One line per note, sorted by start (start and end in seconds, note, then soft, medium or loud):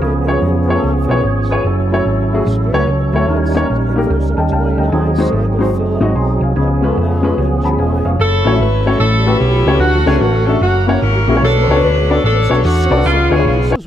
0.01 0.36 C#2 loud
0.01 0.65 C#3 medium
0.01 1.62 F3 medium
0.01 1.62 B3 medium
0.01 1.62 C#4 medium
0.01 1.62 G#4 medium
0.27 0.36 B3 medium
0.27 0.36 F4 medium
0.27 0.37 G#4 medium
0.27 0.37 C#5 medium
0.42 0.77 F2 medium
0.68 0.77 B3 medium
0.68 0.78 F4 medium
0.68 0.78 G#4 medium
0.68 0.78 C#5 medium
0.84 1.06 C#2 medium
1.09 1.22 B1 medium
1.09 1.18 B3 medium
1.09 1.18 F4 medium
1.09 1.19 G#4 medium
1.09 1.19 C#5 medium
1.23 1.58 G#1 medium
1.23 1.50 C#5 medium
1.50 1.60 B3 medium
1.50 1.60 F4 medium
1.50 1.60 G#4 medium
1.50 1.60 C#5 medium
1.50 1.65 G#5 medium
1.64 2.00 F#1 medium
1.64 3.27 F#3 medium
1.64 2.72 C#4 medium
1.64 2.72 E4 medium
1.64 2.72 A4 medium
1.91 2.00 A3 medium
1.91 2.01 E4 medium
1.91 2.01 F#4 medium
1.91 2.02 C#5 medium
2.06 2.41 G#1 medium
2.33 2.42 A3 medium
2.33 2.42 E4 medium
2.33 2.42 F#4 medium
2.33 2.43 G#4 medium
2.47 2.69 A1 medium
2.73 2.86 C#2 medium
2.73 2.82 A3 medium
2.73 2.88 A3 soft
2.73 2.82 E4 medium
2.73 2.87 F#4 medium
2.73 2.83 F#4 medium
2.73 2.83 C#5 medium
2.87 3.10 C#2 medium
2.87 3.13 C#4 medium
2.87 3.13 A4 medium
3.13 3.26 D2 medium
3.13 3.23 A3 medium
3.13 3.23 E4 medium
3.13 3.53 E4 medium
3.13 3.24 F#4 medium
3.13 3.52 C#5 medium
3.13 3.24 C#5 medium
3.28 3.63 D#2 medium
3.28 3.93 D#3 medium
3.28 4.90 G3 medium
3.28 4.90 C#4 medium
3.28 4.90 D#4 medium
3.28 4.90 A#4 medium
3.54 3.64 A#3 medium
3.54 3.64 D#4 medium
3.54 3.64 G4 medium
3.54 3.65 C#5 medium
3.70 4.05 A#1 medium
3.96 4.05 A#3 medium
3.96 4.05 D#4 medium
3.96 4.06 G4 medium
3.96 4.06 A#4 medium
4.10 4.33 C#2 loud
4.37 4.49 D#2 medium
4.37 4.52 D#5 medium
4.37 4.51 G5 medium
4.37 4.51 A5 medium
4.52 4.74 C#2 medium
4.52 4.77 F5 soft
4.52 4.77 G5 medium
4.52 4.77 A5 medium
4.78 4.90 D2 medium
4.78 5.17 D#5 medium
4.78 5.17 G5 medium
4.92 5.27 D#2 loud
4.92 5.56 D#3 medium
4.92 6.53 F#3 medium
4.92 6.53 C4 medium
4.92 6.53 D#4 medium
4.92 6.53 G#4 medium
5.18 5.28 G#3 medium
5.18 5.28 D#4 medium
5.18 5.28 F#4 medium
5.18 5.28 C5 medium
5.33 5.74 G#1 medium
5.59 5.68 G#3 medium
5.59 5.69 D#4 medium
5.59 5.69 F#4 medium
5.59 5.69 C5 medium
5.74 5.97 F#1 medium
6.00 6.13 G#1 medium
6.00 6.10 G#3 medium
6.00 6.10 D#4 medium
6.00 6.10 F#4 medium
6.00 6.10 D#5 medium
6.15 6.38 B1 medium
6.15 6.41 G#5 soft
6.15 6.40 C6 medium
6.41 6.53 C2 medium
6.41 6.81 F5 medium
6.41 6.81 G#5 medium
6.56 6.91 C#2 medium
6.56 7.19 C#3 medium
6.56 8.16 F3 medium
6.56 8.16 B3 medium
6.56 8.16 C#4 medium
6.56 8.16 G#4 medium
6.82 6.91 G#3 medium
6.82 6.91 C#4 medium
6.82 6.92 F4 medium
6.82 6.92 B4 medium
6.97 7.32 F2 medium
7.23 7.32 G#3 medium
7.23 7.32 C#4 medium
7.23 7.32 F4 medium
7.23 7.33 B4 medium
7.38 7.60 C#2 medium
7.64 7.76 D2 medium
7.64 7.78 G#5 medium
7.64 7.78 A5 medium
7.64 7.78 B5 medium
7.78 8.01 E1 medium
7.78 8.04 F5 soft
7.78 8.03 G#5 medium
8.05 8.17 F1 medium
8.05 8.44 C#5 soft
8.05 8.44 F5 medium
8.19 8.42 F#1 loud
8.19 8.97 C#4 medium
8.19 8.98 E4 medium
8.19 8.58 A4 loud
8.45 8.58 A1 medium
8.45 8.49 A3 medium
8.45 8.49 C#4 medium
8.45 8.50 E4 medium
8.45 8.50 F#4 medium
8.45 8.51 C#5 medium
8.53 8.63 A3 medium
8.53 8.63 C#4 medium
8.53 8.63 E4 medium
8.53 8.63 F#4 medium
8.53 8.63 E5 medium
8.60 8.94 G#1 loud
8.60 8.85 B4 medium
8.85 8.94 A3 medium
8.85 8.95 C#4 medium
8.85 8.95 E4 medium
8.85 8.95 F#4 medium
8.85 8.98 A4 medium
8.85 8.95 C#5 medium
8.99 9.35 A1 loud
8.99 9.63 A2 medium
8.99 9.39 C#4 medium
8.99 9.77 E4 medium
8.99 9.38 A4 loud
9.26 9.35 A3 medium
9.26 9.35 C#4 medium
9.26 9.35 F#4 medium
9.26 9.36 G4 medium
9.26 9.36 B4 medium
9.39 9.63 B1 loud
9.39 9.78 B3 medium
9.39 9.78 C#4 medium
9.39 9.81 G4 medium
9.66 9.79 C#2 medium
9.66 9.71 A3 medium
9.66 9.71 C#4 medium
9.66 9.71 F#4 medium
9.66 9.72 G4 medium
9.66 9.72 C#5 medium
9.74 9.81 A3 medium
9.74 9.81 C#4 medium
9.74 9.81 F#4 medium
9.74 9.82 G4 medium
9.74 9.82 B4 medium
9.79 10.02 D2 loud
9.79 10.43 D3 medium
9.79 10.58 A3 medium
9.79 10.58 C#4 medium
9.79 10.07 F#4 loud
10.05 10.19 C#2 loud
10.05 10.11 A3 medium
10.05 10.11 C#4 medium
10.05 10.11 D4 medium
10.05 10.12 F#4 medium
10.05 10.22 G#4 medium
10.05 10.12 C#5 medium
10.13 10.24 A3 medium
10.13 10.24 C#4 medium
10.13 10.25 D4 medium
10.13 10.25 F#4 medium
10.13 10.25 B4 medium
10.20 10.55 A1 medium
10.20 10.48 F#4 medium
10.46 10.56 A3 medium
10.46 10.56 C#4 medium
10.46 10.56 D4 medium
10.46 10.57 F#4 medium
10.46 10.62 A4 medium
10.46 10.57 E5 medium
10.61 10.96 F#1 loud
10.61 11.39 A#3 medium
10.61 11.01 C#4 medium
10.61 10.86 F#4 medium
10.87 10.96 A#3 medium
10.87 10.97 C#4 medium
10.87 10.97 E4 medium
10.87 10.97 F#4 medium
10.87 11.02 F#4 medium
10.87 10.98 C#5 medium
11.01 11.25 G#1 medium
11.01 11.40 C#4 medium
11.01 11.40 E4 medium
11.01 11.36 A#4 loud
11.27 11.40 A#1 medium
11.27 11.33 A#3 medium
11.27 11.33 C#4 medium
11.27 11.33 E4 medium
11.27 11.33 F#4 medium
11.27 11.34 G#4 medium
11.35 11.43 A#3 medium
11.35 11.43 C#4 medium
11.35 11.43 E4 medium
11.35 11.43 F#4 medium
11.35 11.44 C#5 medium
11.42 11.65 B1 loud
11.42 12.05 B2 medium
11.42 12.20 C#4 medium
11.42 12.20 D4 medium
11.42 11.81 A4 loud
11.68 11.81 C#2 loud
11.68 11.73 B3 medium
11.68 11.74 D4 medium
11.68 11.74 F#4 medium
11.68 11.74 A4 medium
11.68 11.75 C#5 medium
11.75 11.86 B3 medium
11.75 11.86 D4 medium
11.75 11.86 F#4 medium
11.75 11.86 A4 medium
11.75 11.87 B4 medium
11.83 12.18 D2 medium
11.83 12.09 B4 medium
12.09 12.18 B3 medium
12.09 12.19 D4 medium
12.09 12.19 F#4 medium
12.09 12.19 A4 medium
12.09 12.24 A4 loud
12.09 12.19 D5 medium
12.24 12.46 A1 loud
12.24 13.01 C#4 medium
12.24 12.63 D4 medium
12.24 12.62 A4 loud
12.49 12.63 B1 medium
12.49 12.58 B3 medium
12.49 12.59 D4 medium
12.49 12.59 F#4 medium
12.49 12.59 A4 medium
12.49 12.59 C#5 medium
12.64 12.87 E2 loud
12.64 13.02 A3 medium
12.64 13.02 D4 medium
12.64 13.05 F#4 loud
12.90 13.03 C2 loud
12.90 12.94 B3 medium
12.90 12.95 D4 medium
12.90 12.95 F#4 medium
12.90 12.95 A4 medium
12.90 12.96 D5 medium
12.96 13.04 B3 medium
12.96 13.04 D4 medium
12.96 13.05 F#4 medium
12.96 13.05 A4 medium
12.96 13.05 D5 medium
13.04 13.27 C#2 loud
13.04 13.67 C#3 medium
13.04 13.76 G#3 medium
13.04 13.76 B3 medium
13.04 13.31 F4 loud
13.29 13.46 D2 medium
13.29 13.35 B3 medium
13.29 13.35 D4 medium
13.29 13.35 F4 medium
13.29 13.35 G#4 medium
13.29 13.46 G#4 loud
13.29 13.36 C#5 medium
13.37 13.48 B3 medium
13.37 13.48 D4 medium
13.37 13.49 F4 medium
13.37 13.49 G#4 medium
13.37 13.49 C#5 medium
13.45 13.76 B1 medium
13.45 13.70 G#4 medium
13.70 13.76 B3 medium
13.70 13.76 D4 medium
13.70 13.76 F4 medium
13.70 13.76 G#4 medium
13.70 13.76 C#5 medium